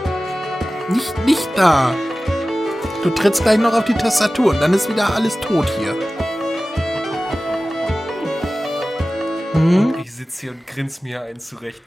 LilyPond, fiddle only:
\new Staff \with { instrumentName = "Fiddle" } { \time 6/8 \key d \major \tempo 4. = 107 fis'2 r4 | \key a \mixolydian a'8 b'8 cis''8 e''8 cis''16. cis''32 b'8 | cis''8 a'8 g'8 a'4 cis''8 | b'8 d''8 e''8 fis''8 d''16. d''32 cis''8 |
d''8 b'8 a'8 b'4 d''8 | cis''8 b'8 cis''8 e''8 cis''8 d''8 | e''8. g''16 fis''8 e''4 e''8 | a'8 b'8 cis''8 e''8 d''8 b'8 |
cis''2 r4 | }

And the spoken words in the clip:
Nicht, nicht da. Du trittst gleich noch auf die Tastatur und dann ist wieder alles tot hier. Hm? Und ich sitze hier und grins mir ein zurecht.